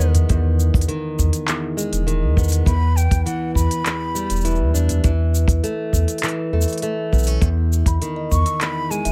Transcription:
Already playing: E2 D#3 G#3 E5
0.00 E2 B3, cabasa
0.15 mid tom, open hi-hat, cabasa
0.29 E2, kick, open hi-hat, cabasa
0.60 cabasa
0.74 E2, kick, cabasa
0.81 open hi-hat, cabasa
0.88 D#3, open hi-hat
1.19 E2, kick, cabasa
1.33 open hi-hat, cabasa
1.48 E2, clap, open hi-hat, cabasa
1.77 G#3, cabasa
1.92 E1, open hi-hat, cabasa
2.07 D#3, open hi-hat, cabasa
2.23 E2
2.37 E2 B3, kick, cabasa
2.43 cabasa
2.48 open hi-hat, cabasa
2.53 cabasa
2.66 E2 B5, kick, open hi-hat, cabasa
2.96 G5, cabasa
3.11 E2, kick, open hi-hat, cabasa
3.26 E3 F#5, open hi-hat, cabasa
3.55 E2 B5, kick, cabasa
3.71 open hi-hat, cabasa
3.85 E2, clap, open hi-hat, cabasa
4.15 G3, cabasa
4.30 E1, open hi-hat, cabasa
4.36 cabasa
4.41 E3, cabasa
4.45 open hi-hat, cabasa
4.51 cabasa
4.55 cabasa
4.60 E2
4.74 E2 D4, cabasa
4.89 mid tom, open hi-hat, cabasa
5.04 E2 E3, kick, open hi-hat, cabasa
5.35 cabasa
5.48 E2, kick, open hi-hat, cabasa
5.64 A3, open hi-hat, cabasa
5.93 E2, kick, cabasa
6.08 open hi-hat, cabasa
6.18 open hi-hat
6.23 E3, clap, open hi-hat, cabasa
6.28 open hi-hat
6.53 E2 A3
6.61 cabasa
6.68 open hi-hat, cabasa
6.73 open hi-hat
6.78 open hi-hat
6.82 A3, open hi-hat, cabasa
7.12 B1 B3, kick, cabasa
7.18 cabasa
7.23 open hi-hat, cabasa
7.27 C#4, cabasa
7.42 E2, kick, open hi-hat, cabasa
7.73 cabasa
7.86 E2 B5, kick, open hi-hat, cabasa
8.02 D#3, open hi-hat, cabasa
8.16 D#5
8.31 E2 C#6, kick, cabasa
8.46 E6, open hi-hat, cabasa
8.61 E2 B5, clap, open hi-hat, cabasa
8.90 G#3 G#5, cabasa
9.05 E1 E5, open hi-hat, cabasa

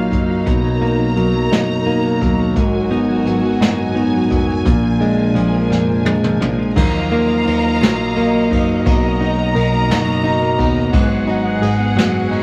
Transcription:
Already playing: D#3 F#3 A#3 D#4 F4 F5
0.11 F#1 F#3 A#3, kick, closed hi-hat
0.29 F#3
0.46 B1 B2 F#3 A#4 A#5, kick, closed hi-hat
0.64 F#3
0.81 A#3 D#4, closed hi-hat
0.99 F#3
1.16 B1 F#3 A#3, closed hi-hat
1.34 F#3
1.51 F#1 F#3 D#4, snare, closed hi-hat
1.69 F#3
1.86 A#3 D#4, closed hi-hat
2.04 F#3
2.21 D#2 F#3 A#3, kick, closed hi-hat
2.39 F#3
2.55 G#1 G#2 F#3 F#4 G#5, kick, closed hi-hat
2.74 F#3
2.91 B3 D#4, closed hi-hat
3.08 F#3
3.25 G#1 F#3 B3, closed hi-hat
3.43 F#3
3.61 F#1 F#3 D#4, snare, closed hi-hat
3.78 F#3
3.95 B3 D#4, closed hi-hat
4.13 F#3
4.31 F1 F#3 B3, kick, closed hi-hat
4.48 F#3
4.65 A#1 A#2 F3 D4 A#4, kick, closed hi-hat
4.83 F3
5.00 G#3 D4, closed hi-hat
5.18 F3
5.35 A#1 F3 G#3, closed hi-hat
5.53 F3
5.70 F1 F3 D4, snare
5.88 F3
6.05 G#3 D4, high tom
6.23 F3, mid tom
6.41 A#1 F3 G#3, mid tom
6.59 F3
6.76 D#2 D#3 F#3 F4 D#5 F5 A#5, kick, crash
6.94 A#3
7.11 A#3 F4, ride
7.29 A#3
7.46 D#2 D#4 F4, ride
7.64 A#3
7.81 A#1 F#3 F4, snare, ride
7.98 A#3
8.16 A#3 F4, ride
8.33 A#3
8.50 F#1 F#3 D#4, kick, ride
8.68 A#3
8.85 B1 B2 F#3 F#4 A#5, kick, ride
9.03 A#3
9.21 D#4 F#4, ride
9.38 A#3
9.55 B1 D#4 A#4, ride
9.73 A#3
9.89 F#1 F#3 F#4, snare, ride
10.07 A#3
10.24 D#4 F#4, ride
10.42 A#3
10.58 D#2 B3 D#4, kick, ride
10.76 A#3
10.93 G#1 G#2 B3 F#4 G#4 F#5, kick, ride
11.10 B3
11.27 D#4 F#4, ride
11.45 B3
11.62 G#1 D#4 G#4, ride
11.80 B3
11.96 F#1 F#3 B3 F#4, snare, ride
12.14 B3
12.31 D#4 F#4, ride

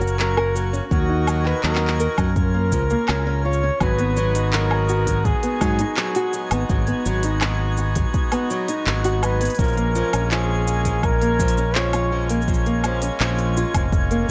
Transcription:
Already playing: F#1 A#3 C#4 F#4 A#4 G#6
0.01 F#4, shaker
0.07 shaker
0.19 F#3 A#4, clap, shaker
0.37 A#4, low woodblock
0.55 F#3, shaker
0.73 C#4, shaker
0.91 D#2 D#3 F#3 D#4 F#4 A#4, kick, shaker
1.09 D#4
1.27 F#3, low woodblock, shaker
1.45 F#4 B4, clap
1.63 D#2 F#3 A#4, clap, shaker
1.75 clap
1.88 clap
2.00 A#4, shaker
2.18 F#2 F#3, kick, low woodblock, shaker
2.36 C#4 F4 A#4, kick, shaker
2.54 A#3
2.72 C#2 F3, kick, shaker
2.90 A#3, shaker
3.08 C#2 C#4, clap, low woodblock, shaker
3.27 C#4
3.44 F4 C#5
3.53 shaker
3.63 C#4
3.80 G#1 F#3 G#3 B3 D#4 F#4 B4 G#6, kick, low woodblock, shaker
3.99 B3, open hi-hat
4.17 F#3, shaker
4.35 D#4, open hi-hat, shaker
4.53 F#3 A#4, clap, shaker
4.71 low woodblock
4.89 F#4, shaker
5.07 F#3, kick, open hi-hat, shaker
5.25 G#4, kick, shaker
5.43 B3, open hi-hat
5.61 G#2 F#3, kick, low woodblock, shaker
5.79 D#4, open hi-hat, shaker
5.97 F#3 G#4, clap, shaker
6.15 F#4, open hi-hat
6.33 F#3, shaker
6.51 G#1 B3, open hi-hat, low woodblock, shaker
6.70 G#1 F#3, kick, shaker
6.87 B3, open hi-hat
7.05 G#1 F#3, shaker
7.23 D#4, open hi-hat, shaker
7.41 F#3, clap, low woodblock, shaker
7.77 F#4, shaker
7.95 F#3, kick, open hi-hat, shaker
8.14 kick, shaker
8.32 B3, open hi-hat, low woodblock
8.50 F#3, shaker
8.68 D#4, open hi-hat, shaker
8.86 G#1 F#3, clap, shaker
9.04 F#4, open hi-hat
9.23 F#3 B4, low woodblock, shaker
9.41 B3, open hi-hat, shaker
9.45 open hi-hat
9.50 open hi-hat
9.55 open hi-hat
9.59 A#1 F3 A#3 C#4 A#4, kick, open hi-hat, shaker
9.64 open hi-hat
9.68 open hi-hat
9.73 open hi-hat
9.77 A#3, open hi-hat
9.95 F3, shaker
10.13 A#1 C#4, open hi-hat, low woodblock, shaker
10.31 F3 G#4, clap, shaker
10.68 F4, shaker
10.85 F3, kick, open hi-hat, shaker
11.03 A#4, kick, low woodblock, shaker
11.22 A#3, open hi-hat
11.40 F3, kick, shaker
11.48 open hi-hat
11.57 C#4, shaker
11.75 F3 C#5, clap, shaker
11.93 F4, open hi-hat, low woodblock
12.12 F3
12.29 A#3, open hi-hat, shaker
12.42 shaker
12.48 F3, kick, shaker
12.54 shaker
12.66 A#3, open hi-hat
12.84 F3, low woodblock, shaker
13.02 C#4, open hi-hat, shaker
13.20 A#1 F3, clap, shaker
13.39 open hi-hat
13.57 F4, shaker
13.74 F1 F3, kick, open hi-hat, low woodblock, shaker
13.92 kick, shaker
14.11 A#3, open hi-hat

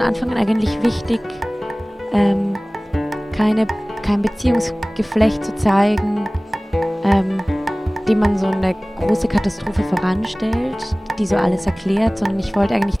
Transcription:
Already playing: E3 A3 E4 F#4 B4
0.27 E4, calabash thump
0.47 A4
0.55 calabash click
0.66 D3, calabash thump
0.85 F#4, calabash click
0.96 calabash click
1.04 E4, calabash thump
1.14 calabash click
1.24 F#4
1.42 B4, calabash thump, calabash click
1.62 A3
1.70 calabash click
1.80 calabash thump, calabash click
1.89 calabash click
1.99 B4, calabash thump
2.17 E3, calabash thump
2.36 calabash thump
2.55 E4, calabash click
2.75 A4, calabash click
2.93 D3, calabash thump
3.12 F#4, calabash click
3.32 calabash thump
3.41 calabash click
3.51 F#4
3.69 G#4, calabash thump, calabash click
3.79 calabash click
3.89 A3
3.97 calabash click
4.06 calabash thump, calabash click
4.27 C#5, calabash click
4.45 E3, calabash thump
4.55 calabash click
4.83 E4, calabash thump, calabash click
5.03 D5
5.12 calabash click
5.21 D3, calabash thump
5.41 F#4
5.59 calabash thump
5.69 calabash click
5.79 F#4
5.98 G#4, calabash thump, calabash click
6.07 calabash click
6.16 A3
6.26 calabash click
6.35 calabash thump, calabash click
6.53 C#5, calabash click
6.73 E3, calabash thump
6.82 calabash click
7.11 E4, calabash thump, calabash click
7.30 D5
7.39 calabash click
7.48 D3, calabash thump
7.67 F#4, calabash click
7.86 calabash thump
7.96 calabash click
8.06 F#4
8.25 G#4, calabash thump, calabash click
8.43 A3
8.53 calabash click
8.62 calabash thump, calabash click
8.82 C#5
9.01 E3, calabash thump
9.09 calabash click
9.38 E4, calabash thump, calabash click
9.58 D5
9.67 calabash click
9.76 D3, calabash thump, calabash click
9.86 calabash click
9.97 F#4, calabash click
10.06 calabash click
10.15 calabash thump
10.25 calabash click
10.34 F#4, calabash click
10.44 calabash click
10.53 G#4, calabash thump, calabash click
10.64 calabash click
10.73 A3
10.82 calabash click
10.92 calabash thump
11.10 C#5, calabash click
11.29 E3, calabash thump
11.39 calabash click
11.59 calabash click
11.68 E4, calabash thump, calabash click
11.87 D5
11.97 calabash click
12.06 A2, calabash thump
12.25 calabash click
12.44 F#5
12.54 calabash click
12.62 A3 C#5, calabash thump, calabash click
12.72 calabash click
12.82 calabash click

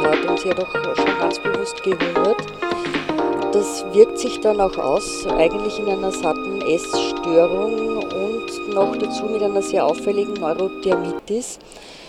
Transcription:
Already playing: D4 F4 G4 A#4 D#6
0.04 A#4, kick, cross-stick
0.14 snare
0.28 D4 F4 G4 A#4, closed hi-hat
0.37 closed hi-hat
0.51 D#1, kick, cross-stick, closed hi-hat
0.60 closed hi-hat
0.75 G1 A#4
0.84 closed hi-hat
0.98 D4 F4 G4 A#4, snare, closed hi-hat
1.07 A#4, snare
1.22 D4 F4 G4 A#4, closed hi-hat
1.31 closed hi-hat
1.45 G#1 A#4
1.54 kick, closed hi-hat
1.78 closed hi-hat
1.92 kick, cross-stick
2.01 snare
2.15 C4 D#4 G4 G#4 A#4, closed hi-hat
2.25 closed hi-hat
2.39 G#1, cross-stick, closed hi-hat
2.48 closed hi-hat
2.62 F4
2.71 D#1, kick, closed hi-hat
2.86 G#1, snare, closed hi-hat
2.95 G#1, snare
3.09 G#1 D#4, kick, closed hi-hat
3.18 D4 F4 G4 A#4, closed hi-hat
3.33 D#2, closed hi-hat
3.42 D#1 D4 F4 G4 A#4 D#6, closed hi-hat
4.03 closed hi-hat
4.26 closed hi-hat
4.35 closed hi-hat
4.73 closed hi-hat
4.97 closed hi-hat
5.20 closed hi-hat
5.29 F1 C4 D#4 G4 A4, closed hi-hat
5.90 closed hi-hat
6.14 closed hi-hat
6.23 closed hi-hat
6.61 closed hi-hat
6.84 closed hi-hat
6.93 D#1 D4 F4 G4 A#4
7.07 closed hi-hat
7.17 closed hi-hat
7.78 closed hi-hat
8.01 closed hi-hat
8.10 closed hi-hat
8.48 closed hi-hat
8.72 closed hi-hat
8.81 G#1 A#3 C4 D#4 G4
8.95 closed hi-hat
9.04 closed hi-hat
9.65 closed hi-hat
9.89 closed hi-hat
9.98 closed hi-hat
10.36 closed hi-hat
10.59 closed hi-hat
10.82 closed hi-hat
10.92 D#1 D4 F4 G4 A#4 G5, closed hi-hat

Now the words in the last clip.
hat und sie hat auch schon ganz bewusst gehungert. Das wirkt sich dann auch aus, eigentlich in einer satten Essstörung und noch dazu mit einer sehr auffälligen Neurodermitis.